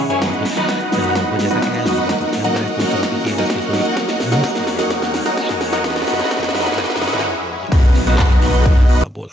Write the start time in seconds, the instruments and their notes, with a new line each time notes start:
Already playing: analog synth pad G#3 C#4 E4 C#5 E5
0.10 supersaw synth C#4 E4 G#4 C#5 G#5, closed hi-hat
0.21 grand piano D#3 F#3 B3 F#4, analog synth pad B3 D#4 F#4 D#5 F#5, supersaw synth D#4 F#4 B4 D#5 F#5, kick, snare, closed hi-hat, riser
0.33 closed hi-hat
0.45 snare, open hi-hat
0.56 grand piano D#3 F#3 B3 F#4, supersaw synth D#4 F#4 B4 D#5 F#5, closed hi-hat
0.69 kick, snare, closed hi-hat
0.80 closed hi-hat
0.91 grand piano D#3 F#3 B3 F#4, snare, open hi-hat
1.04 closed hi-hat
1.15 grand piano D#3 F#3 B3 F#4, supersaw synth D#4 F#4 B4 D#5 F#5, kick, snare, closed hi-hat
1.39 snare, open hi-hat
1.50 grand piano D#3 F#3 B3 F#4, supersaw synth D#4 F#4 B4 D#5 F#5, closed hi-hat
1.62 kick, snare, closed hi-hat
1.74 closed hi-hat
1.85 grand piano D#3 F#3 B3 F#4, snare, open hi-hat
1.98 closed hi-hat
2.09 grand piano D#3 F#3 A#3 F#4, analog synth pad A#3 C#4 F#4 C#5 F#5, supersaw synth D#4 F#4 A#4 D#5 F#5, kick, snare, closed hi-hat
2.21 closed hi-hat
2.33 snare, open hi-hat
2.44 grand piano D#3 F#3 A#3 F#4, supersaw synth D#4 F#4 A#4 D#5 F#5, closed hi-hat
2.56 kick, snare, closed hi-hat
2.68 closed hi-hat
2.79 grand piano D#3 F#3 A#3 F#4, snare, open hi-hat
2.91 closed hi-hat
3.02 grand piano D#3 F#3 A#3 F#4, supersaw synth D#4 F#4 A#4 D#5 F#5, kick, snare, closed hi-hat
3.26 snare, open hi-hat
3.38 grand piano D#3 F#3 A#3 F#4, supersaw synth D#4 F#4 A#4 D#5 F#5, closed hi-hat
3.50 kick, snare, closed hi-hat
3.62 closed hi-hat
3.73 grand piano D#3 F#3 A#3 F#4, snare, open hi-hat
3.85 closed hi-hat
3.96 grand piano D#3 F#3 A#3 F#4, supersaw synth D#4 F#4 A#4 D#5 F#5, analog synth pad D#4, kick, snare, closed hi-hat
4.08 snare, closed hi-hat
4.20 snare, open hi-hat
4.31 grand piano D#3 F#3 A#3 F#4, supersaw synth D#4 F#4 A#4 D#5 F#5, snare, closed hi-hat
4.43 grand piano D#3 F#3 A#3 F#4, supersaw synth D#4 F#4 A#4 D#5 F#5, kick, snare, closed hi-hat
4.55 snare, closed hi-hat
4.67 snare, open hi-hat
4.78 grand piano D#3 F#3 A#3 F#4, supersaw synth D#4 F#4 A#4 D#5 F#5, snare, closed hi-hat
4.90 grand piano D#3 F#3 A#3 F#4, supersaw synth D#4 F#4 A#4 D#5 F#5, kick, snare, closed hi-hat
5.02 snare
5.14 snare, open hi-hat
5.25 grand piano D#3 F#3 A#3 F#4, supersaw synth D#4 F#4 A#4 D#5 F#5, snare, closed hi-hat
5.37 grand piano D#3 F#3 A#3 F#4, supersaw synth D#4 F#4 A#4 D#5 F#5, kick, snare, closed hi-hat
5.49 snare, closed hi-hat
5.61 snare, open hi-hat
5.72 grand piano D#3 F#3 A#3 F#4, supersaw synth D#4 F#4 A#4 D#5 F#5, snare, closed hi-hat
5.84 grand piano D#3 F#3 B3 F#4, analog synth pad G#3 C#4 E4 E5, supersaw synth D#4 F#4 B4 D#5 F#5, kick, snare, closed hi-hat
5.90 snare
5.96 snare, closed hi-hat
6.02 snare
6.07 grand piano D#3 F#3 B3 F#4, supersaw synth D#4 F#4 B4 D#5 F#5, snare, open hi-hat
6.14 snare
6.19 snare, closed hi-hat
6.25 snare
6.31 grand piano D#3 F#3 B3 F#4, supersaw synth D#4 F#4 B4 D#5 F#5, kick, snare, closed hi-hat
6.37 snare
6.43 snare, closed hi-hat
6.49 snare
6.54 grand piano D#3 F#3 B3 F#4, supersaw synth D#4 F#4 B4 D#5 F#5, snare, open hi-hat
6.60 snare
6.66 snare, closed hi-hat
6.72 snare
6.77 grand piano D#3 F#3 B3 F#4, supersaw synth D#4 F#4 B4 D#5 F#5, kick, snare, closed hi-hat
6.84 snare
6.90 snare, closed hi-hat
6.96 snare
7.01 grand piano D#3 F#3 B3 F#4, supersaw synth D#4 F#4 B4 D#5 F#5, snare, open hi-hat
7.07 snare
7.13 snare, closed hi-hat
7.19 snare
7.72 detuned saw bass B1, analog synth pad F#3 B3 D#4 B4 D#5, supersaw synth D#4 F#4 B4 D#5 F#5, kick, closed hi-hat, crash, ride, downlifter
7.84 closed hi-hat
7.95 open hi-hat
8.07 detuned saw bass B1, supersaw synth D#4 F#4 B4 D#5 F#5, closed hi-hat
8.19 kick, clap, closed hi-hat, ride
8.30 clap, closed hi-hat
8.42 open hi-hat
8.54 closed hi-hat
8.66 kick, closed hi-hat, ride
8.77 closed hi-hat
8.89 detuned saw bass B1, supersaw synth D#4 F#4 B4 D#5 F#5, open hi-hat
9.01 detuned saw bass B1, supersaw synth D#4 F#4 B4 D#5 F#5, closed hi-hat